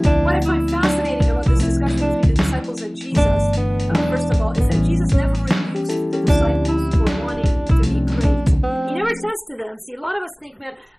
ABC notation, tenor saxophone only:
X:1
M:4/4
L:1/16
Q:"Swing 16ths" 1/4=77
K:Ddor
V:1 name="Tenor saxophone"
D2 E2 D3 E z2 D z4 z | D2 B,2 D3 B, z2 ^C z4 z | D2 E2 D3 E z2 D z C2 z2 |]